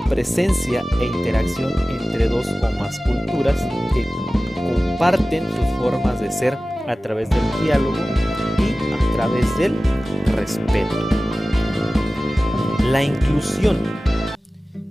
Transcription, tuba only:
0, 0, Header, 1, 2, 480
1, 0, Start_track
1, 0, Key_signature, -1, "major"
1, 0, Tempo, 427046
1, 555, Time_signature, 4, 2, 24, 8
1, 7273, Tempo, 421644
1, 16244, End_track
2, 0, Start_track
2, 0, Title_t, "Tuba"
2, 0, Program_c, 0, 58
2, 61, Note_on_c, 0, 29, 77
2, 291, Note_off_c, 0, 29, 0
2, 299, Note_on_c, 0, 34, 78
2, 530, Note_off_c, 0, 34, 0
2, 545, Note_on_c, 0, 29, 72
2, 997, Note_off_c, 0, 29, 0
2, 1027, Note_on_c, 0, 34, 71
2, 1255, Note_off_c, 0, 34, 0
2, 1273, Note_on_c, 0, 41, 86
2, 1723, Note_off_c, 0, 41, 0
2, 1751, Note_on_c, 0, 29, 82
2, 2202, Note_off_c, 0, 29, 0
2, 2233, Note_on_c, 0, 33, 84
2, 2460, Note_off_c, 0, 33, 0
2, 2472, Note_on_c, 0, 36, 85
2, 2699, Note_off_c, 0, 36, 0
2, 2721, Note_on_c, 0, 31, 90
2, 2942, Note_off_c, 0, 31, 0
2, 2949, Note_on_c, 0, 29, 66
2, 3178, Note_off_c, 0, 29, 0
2, 3434, Note_on_c, 0, 33, 76
2, 3884, Note_off_c, 0, 33, 0
2, 3915, Note_on_c, 0, 29, 81
2, 4141, Note_off_c, 0, 29, 0
2, 4167, Note_on_c, 0, 34, 97
2, 4388, Note_off_c, 0, 34, 0
2, 4395, Note_on_c, 0, 29, 74
2, 4844, Note_off_c, 0, 29, 0
2, 4874, Note_on_c, 0, 34, 76
2, 5100, Note_off_c, 0, 34, 0
2, 5121, Note_on_c, 0, 41, 91
2, 5567, Note_off_c, 0, 41, 0
2, 5603, Note_on_c, 0, 29, 84
2, 6048, Note_off_c, 0, 29, 0
2, 6077, Note_on_c, 0, 33, 94
2, 6301, Note_off_c, 0, 33, 0
2, 6315, Note_on_c, 0, 36, 79
2, 6762, Note_off_c, 0, 36, 0
2, 6794, Note_on_c, 0, 31, 75
2, 7239, Note_off_c, 0, 31, 0
2, 8232, Note_on_c, 0, 33, 86
2, 8469, Note_off_c, 0, 33, 0
2, 8474, Note_on_c, 0, 33, 96
2, 8705, Note_off_c, 0, 33, 0
2, 8712, Note_on_c, 0, 33, 93
2, 9181, Note_off_c, 0, 33, 0
2, 9194, Note_on_c, 0, 33, 82
2, 9430, Note_off_c, 0, 33, 0
2, 9435, Note_on_c, 0, 33, 88
2, 9666, Note_off_c, 0, 33, 0
2, 9673, Note_on_c, 0, 33, 91
2, 9910, Note_off_c, 0, 33, 0
2, 9925, Note_on_c, 0, 38, 100
2, 10145, Note_off_c, 0, 38, 0
2, 10152, Note_on_c, 0, 33, 97
2, 10389, Note_off_c, 0, 33, 0
2, 10400, Note_on_c, 0, 33, 96
2, 10628, Note_off_c, 0, 33, 0
2, 10634, Note_on_c, 0, 28, 90
2, 10863, Note_off_c, 0, 28, 0
2, 10870, Note_on_c, 0, 33, 97
2, 11107, Note_off_c, 0, 33, 0
2, 11116, Note_on_c, 0, 36, 84
2, 11346, Note_off_c, 0, 36, 0
2, 11353, Note_on_c, 0, 31, 92
2, 11586, Note_off_c, 0, 31, 0
2, 11593, Note_on_c, 0, 33, 96
2, 11821, Note_off_c, 0, 33, 0
2, 11828, Note_on_c, 0, 33, 86
2, 12066, Note_off_c, 0, 33, 0
2, 12071, Note_on_c, 0, 33, 84
2, 12307, Note_off_c, 0, 33, 0
2, 12314, Note_on_c, 0, 33, 103
2, 12549, Note_off_c, 0, 33, 0
2, 12555, Note_on_c, 0, 33, 86
2, 13021, Note_off_c, 0, 33, 0
2, 13035, Note_on_c, 0, 33, 80
2, 13268, Note_off_c, 0, 33, 0
2, 13280, Note_on_c, 0, 33, 97
2, 13500, Note_off_c, 0, 33, 0
2, 13507, Note_on_c, 0, 33, 93
2, 13744, Note_off_c, 0, 33, 0
2, 13751, Note_on_c, 0, 38, 88
2, 13979, Note_off_c, 0, 38, 0
2, 13985, Note_on_c, 0, 33, 82
2, 14223, Note_off_c, 0, 33, 0
2, 14232, Note_on_c, 0, 33, 99
2, 14462, Note_off_c, 0, 33, 0
2, 14469, Note_on_c, 0, 28, 74
2, 14704, Note_off_c, 0, 28, 0
2, 14714, Note_on_c, 0, 33, 94
2, 14939, Note_off_c, 0, 33, 0
2, 14945, Note_on_c, 0, 36, 89
2, 15183, Note_off_c, 0, 36, 0
2, 15191, Note_on_c, 0, 31, 91
2, 15421, Note_off_c, 0, 31, 0
2, 15428, Note_on_c, 0, 33, 100
2, 15769, Note_off_c, 0, 33, 0
2, 15909, Note_on_c, 0, 33, 85
2, 16144, Note_off_c, 0, 33, 0
2, 16244, End_track
0, 0, End_of_file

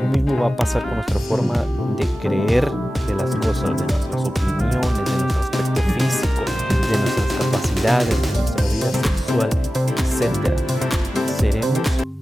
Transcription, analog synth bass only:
0, 0, Header, 1, 2, 480
1, 0, Start_track
1, 0, Key_signature, 0, "major"
1, 0, Tempo, 468750
1, 1107, Time_signature, 4, 2, 24, 8
1, 12325, End_track
2, 0, Start_track
2, 0, Title_t, "Analog synth bass"
2, 0, Program_c, 0, 38
2, 146, Note_on_c, 0, 36, 102
2, 303, Note_off_c, 0, 36, 0
2, 385, Note_on_c, 0, 48, 109
2, 541, Note_off_c, 0, 48, 0
2, 625, Note_on_c, 0, 36, 95
2, 781, Note_off_c, 0, 36, 0
2, 865, Note_on_c, 0, 35, 86
2, 1022, Note_off_c, 0, 35, 0
2, 1104, Note_on_c, 0, 36, 109
2, 1261, Note_off_c, 0, 36, 0
2, 1344, Note_on_c, 0, 48, 97
2, 1501, Note_off_c, 0, 48, 0
2, 1586, Note_on_c, 0, 36, 108
2, 1825, Note_on_c, 0, 48, 101
2, 1840, Note_off_c, 0, 36, 0
2, 1982, Note_off_c, 0, 48, 0
2, 2065, Note_on_c, 0, 36, 106
2, 2222, Note_off_c, 0, 36, 0
2, 2305, Note_on_c, 0, 48, 100
2, 2462, Note_off_c, 0, 48, 0
2, 2544, Note_on_c, 0, 36, 95
2, 2701, Note_off_c, 0, 36, 0
2, 2785, Note_on_c, 0, 35, 91
2, 2942, Note_off_c, 0, 35, 0
2, 3026, Note_on_c, 0, 36, 106
2, 3182, Note_off_c, 0, 36, 0
2, 3265, Note_on_c, 0, 48, 101
2, 3422, Note_off_c, 0, 48, 0
2, 3506, Note_on_c, 0, 36, 98
2, 3744, Note_on_c, 0, 48, 99
2, 3759, Note_off_c, 0, 36, 0
2, 3901, Note_off_c, 0, 48, 0
2, 3984, Note_on_c, 0, 36, 99
2, 4141, Note_off_c, 0, 36, 0
2, 4226, Note_on_c, 0, 48, 94
2, 4382, Note_off_c, 0, 48, 0
2, 4462, Note_on_c, 0, 36, 93
2, 4620, Note_off_c, 0, 36, 0
2, 4706, Note_on_c, 0, 35, 88
2, 4863, Note_off_c, 0, 35, 0
2, 4945, Note_on_c, 0, 36, 108
2, 5102, Note_off_c, 0, 36, 0
2, 5186, Note_on_c, 0, 48, 100
2, 5425, Note_on_c, 0, 36, 107
2, 5440, Note_off_c, 0, 48, 0
2, 5581, Note_off_c, 0, 36, 0
2, 5664, Note_on_c, 0, 48, 96
2, 5904, Note_on_c, 0, 36, 102
2, 5919, Note_off_c, 0, 48, 0
2, 6061, Note_off_c, 0, 36, 0
2, 6144, Note_on_c, 0, 48, 103
2, 6301, Note_off_c, 0, 48, 0
2, 6382, Note_on_c, 0, 36, 100
2, 6540, Note_off_c, 0, 36, 0
2, 6624, Note_on_c, 0, 35, 92
2, 6781, Note_off_c, 0, 35, 0
2, 6865, Note_on_c, 0, 36, 115
2, 7021, Note_off_c, 0, 36, 0
2, 7107, Note_on_c, 0, 48, 103
2, 7263, Note_off_c, 0, 48, 0
2, 7345, Note_on_c, 0, 36, 108
2, 7502, Note_off_c, 0, 36, 0
2, 7588, Note_on_c, 0, 48, 107
2, 7744, Note_off_c, 0, 48, 0
2, 7825, Note_on_c, 0, 36, 107
2, 7982, Note_off_c, 0, 36, 0
2, 8068, Note_on_c, 0, 48, 107
2, 8224, Note_off_c, 0, 48, 0
2, 8308, Note_on_c, 0, 36, 97
2, 8463, Note_off_c, 0, 36, 0
2, 8547, Note_on_c, 0, 35, 87
2, 8703, Note_off_c, 0, 35, 0
2, 8787, Note_on_c, 0, 36, 109
2, 8943, Note_off_c, 0, 36, 0
2, 9026, Note_on_c, 0, 48, 104
2, 9109, Note_off_c, 0, 48, 0
2, 9154, Note_on_c, 0, 48, 108
2, 9228, Note_off_c, 0, 48, 0
2, 9267, Note_on_c, 0, 31, 95
2, 9423, Note_off_c, 0, 31, 0
2, 9505, Note_on_c, 0, 48, 102
2, 9662, Note_off_c, 0, 48, 0
2, 9744, Note_on_c, 0, 36, 111
2, 9901, Note_off_c, 0, 36, 0
2, 9986, Note_on_c, 0, 48, 109
2, 10142, Note_off_c, 0, 48, 0
2, 10223, Note_on_c, 0, 48, 114
2, 10466, Note_on_c, 0, 35, 90
2, 10482, Note_off_c, 0, 48, 0
2, 10623, Note_off_c, 0, 35, 0
2, 10705, Note_on_c, 0, 36, 119
2, 10862, Note_off_c, 0, 36, 0
2, 10946, Note_on_c, 0, 48, 105
2, 11029, Note_off_c, 0, 48, 0
2, 11073, Note_on_c, 0, 48, 104
2, 11147, Note_off_c, 0, 48, 0
2, 11186, Note_on_c, 0, 31, 99
2, 11343, Note_off_c, 0, 31, 0
2, 11427, Note_on_c, 0, 48, 109
2, 11583, Note_off_c, 0, 48, 0
2, 11665, Note_on_c, 0, 36, 105
2, 11822, Note_off_c, 0, 36, 0
2, 11905, Note_on_c, 0, 48, 102
2, 12062, Note_off_c, 0, 48, 0
2, 12145, Note_on_c, 0, 48, 107
2, 12301, Note_off_c, 0, 48, 0
2, 12325, End_track
0, 0, End_of_file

